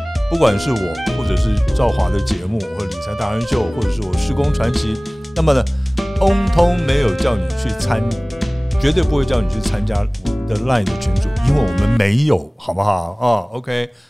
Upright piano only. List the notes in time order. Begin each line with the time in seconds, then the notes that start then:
0.45 B3 D#4 F4 G#4
1.05 B3 D#4 F4 G#4
1.67 B2 D4 E4 G4
3.50 B3 D4 E4 G4
4.12 G#3 C4 D4 G5
6.16 G#4
6.28 A#4
6.47 C5
6.57 G3 C4 E4 B4
7.79 G3 B3 C4 G4
9.02 G3 B3 D4 F#4
10.24 G3 A#3 C#4 E4
11.46 F#3 A3 C#4 E4